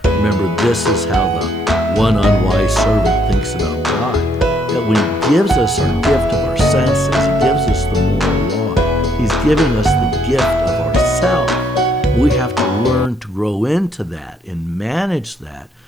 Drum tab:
TB |-x-x-x-x|-x-x-x-x|-x-x-x-x|-x-x-x-x|
CP |--xx--x-|--x---x-|--xx--x-|--x---x-|
BD |o---o---|o---o---|o---o---|o---o---|

TB |-x-x-x-x|-x-x-x-x|
CP |--xx--x-|--x---x-|
BD |o---o---|o---o---|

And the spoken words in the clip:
Remember, this is how the one unwise servant thinks about God. That when He gives us our gift of our senses, He gives us the moral law, He's giving us the gift of ourself. And we have to learn to grow into that and manage that